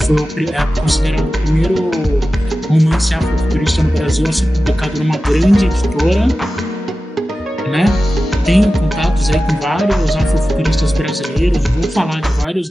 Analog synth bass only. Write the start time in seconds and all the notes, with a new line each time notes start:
0.59 F1
0.88 F#1
1.34 G#1
2.04 F#1
2.92 A#1
3.21 B1
3.67 D#2
4.38 B1
5.25 A#1
5.54 B1
6.00 C#2
7.87 F#1
8.33 A#1
9.03 F#1
9.91 F1
10.20 F#1
10.66 G#1
11.36 F#1
12.24 A#1